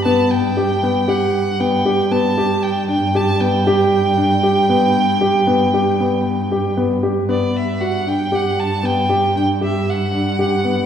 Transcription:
<<
  \new Staff \with { instrumentName = "Violin" } { \time 7/4 \key g \major \tempo 4 = 116 a''8 g''4. fis''4 g''4 a''4 g''8 g''8 a''8 g''8~ | g''1. r4 | d''8 e''8 fis''8 g''8 fis''8 a''8 g''4 g''8 e''8 fis''2 | }
  \new Staff \with { instrumentName = "Grand piano" } { \time 7/4 \key g \major b4 g'8 b8 g'4 b8 g'8 b8 g'4 d'8 g'8 b8 | g'4 d'8 g'8 b4 g'8 b8 g'8 b4 g'8 b8 g'8 | b4 fis'8 d'8 g'4 b8 g'8 d'8 g'4 d'8 g'8 b8 | }
  \new Staff \with { instrumentName = "Cello" } { \clef bass \time 7/4 \key g \major g,1.~ g,4~ | g,1.~ g,4 | g,1.~ g,4 | }
>>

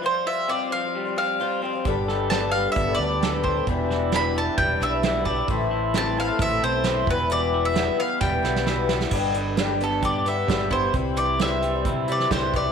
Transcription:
<<
  \new Staff \with { instrumentName = "Mandolin" } { \time 4/4 \key g \mixolydian \tempo 4 = 132 c''8 e''8 d''8 f''4 f''4 r8 | r4 a''8 f''8 e''8 d''4 c''8 | r4 b''8 a''8 g''8 e''4 d''8 | r4 a''8 f''8 e''8 c''4 b'8 |
d''8. e''8. f''8 g''4. r8 | r4. a'8 d''8 e''4 <e' c''>8 | r8 d''8 e''4. d''8 c''8 d''8 | }
  \new Staff \with { instrumentName = "Accordion" } { \time 4/4 \key g \mixolydian r1 | <d' g' a' b'>1 | <d' e' g' b'>1 | <c' e' a' c''>2.~ <c' e' a' c''>8 <b e' g' b'>8~ |
<b e' g' b'>1 | <b d' g' b'>1 | <c' e' g' c''>1 | }
  \new Staff \with { instrumentName = "Clean electric guitar" } { \time 4/4 \key g \mixolydian f8 f'8 c'8 f8 g8 c'8 f'8 c'8 | g8 a'8 d'8 g8 b8 d'8 a'8 d'8 | e,8 e'8 d'8 e8 g8 d'8 e'8 d'8 | a,8 e'8 c'8 e8 a8 c'8 e'8 e,8 |
e,8 e'8 b8 e8 g8 b8 e'8 b8 | g,8 d8 g8 b8 g'8 b8 g8 b8 | c8 e8 e8 g8 e'8 g8 e8 g8 | }
  \new Staff \with { instrumentName = "Twelve-string acoustic guitar" } { \time 4/4 \key g \mixolydian <f g c' f'>4 <f g c' f'>8 <f g c' f'>16 <g c' f'>8 <g c' f'>16 <f g c' f'>8 <f g c' f'>8 <f g c' f'>16 <g c' f'>16 | <g b d' a'>4 <g b d' a'>8 <g b d' a'>16 <b d' a'>8 <b d' a'>16 <g b d' a'>16 <b d' a'>16 <g b d' a'>8 <g b d' a'>16 <b d' a'>16 | <e, b, e g d' e'>4 <e, b, e g d' e'>8 <e g d' e'>8. <e g d' e'>16 <e g d' e'>16 <e g d' e'>16 <e, b, e g d' e'>8 <e g d' e'>16 <e g d' e'>16 | <a, e a c' e'>4 <a, e a c' e'>8 <e a c' e'>16 <a c' e'>8 <a c' e'>16 <e a c' e'>16 <a c' e'>16 <a, e a c' e'>8 <e g b e'>16 <e g b e'>16 |
<e, b, e g b e'>4 <e, b, e g b e'>8 <e g b e'>8. <e g b e'>16 <e g b e'>16 <e g b e'>16 <e, b, e g b e'>8 <e g b e'>16 <e g b e'>16 | <g, d g b d' g'>8 <g b d' g'>8 <g, d g b d' g'>8 <g b d' g'>16 <g b d' g'>8. <g b d' g'>8 <g, d g b d' g'>8 <g b d' g'>16 <g b d' g'>16 | <c e g c' e'>8 <e g c' e'>8 <c e g c' e'>8 <e g c' e'>16 <g c' e'>8. <e g c' e'>8 <c e g c' e'>8 <e g c' e'>16 <c' e'>16 | }
  \new Staff \with { instrumentName = "Picked electric bass" } { \clef bass \time 4/4 \key g \mixolydian r1 | g,,2 g,,8 d,4. | e,,2 e,,8 b,,4. | a,,2 a,,8 b,,4 e,,8~ |
e,,4. r8 e,,8 b,,4. | g,,2 g,4 g,,4 | c,2 c4 c,4 | }
  \new DrumStaff \with { instrumentName = "Drums" } \drummode { \time 4/4 r4 r4 r4 r4 | <hh bd>8 sn8 <hh sn>4 <hh bd>4 <hh sn>8 bd8 | <hh bd>8 sn8 <hh sn>4 <hh bd>8 sn8 <hh sn>8 bd8 | <hh bd>4 <hh sn>4 <hh bd>4 <hh sn>8 bd8 |
hh4 <hh sn>4 <bd sn>8 sn16 sn16 sn8 sn16 sn16 | <cymc bd>8 hh8 <hh sn>8 hh8 <hh bd>8 hh8 <hh bd sn>8 <hh bd>8 | <hh bd>8 hh8 <hh sn>8 hh8 <hh bd>8 hh16 sn16 <hh bd sn>8 <hh bd>8 | }
>>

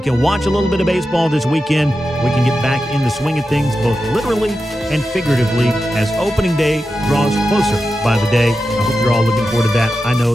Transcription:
<<
  \new Staff \with { instrumentName = "Violin section" } { \time 4/4 \key a \minor \tempo 4 = 70 b''4 a''4 gis''2 | a''4 e''2. | gis''4. b''8 c'''4 d'''4 | }
  \new Staff \with { instrumentName = "Viola section" } { \time 4/4 \key a \minor b'8 a'8 b'8 d''2~ d''8 | c''8 b'8 a'8 c''8 b'4 a'4 | b'8 b'8 e''8 d''8 c''4 b'8 a'8 | }
  \new Staff \with { instrumentName = "Violin section" } { \time 4/4 \key a \minor b'4 a'4 gis'2 | a'4 e'2. | gis'4. b'8 c''4 d''4 | }
  \new Staff \with { instrumentName = "Cello section" } { \clef bass \time 4/4 \key a \minor d,4 r4 e,4 r4 | a,4 r4 a,4 r4 | gis,4 r4 a,4 r4 | }
  \new Staff \with { instrumentName = "Double bass section" } { \clef bass \time 4/4 \key a \minor d,4 r4 e,,4 r4 | a,,4 r4 a,,4 r4 | gis,,4 r4 a,,4 r4 | }
>>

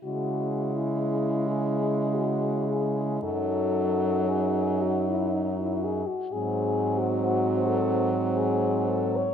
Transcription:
<<
  \new Staff \with { instrumentName = "French horn" } { \time 3/4 \key cis \minor \tempo 4 = 57 \tuplet 3/2 { fis'4 e'8~ e'8 gis'4 } fis'8 gis'8 | a'4 gis'8 fis'16 e'16 dis'16 e'16 gis'16 fis'16 | \tuplet 3/2 { gis'4 fis'8~ fis'8 a'8 r8 } gis'8 a'16 cis''16 | }
  \new Staff \with { instrumentName = "French horn" } { \time 3/4 \key cis \minor e'2. | dis'2~ dis'8. r16 | bis2. | }
  \new Staff \with { instrumentName = "French horn" } { \clef bass \time 3/4 \key cis \minor gis2. | fis2~ fis8. r16 | fis2. | }
  \new Staff \with { instrumentName = "French horn" } { \clef bass \time 3/4 \key cis \minor cis2. | fis,2~ fis,8. r16 | gis,2. | }
>>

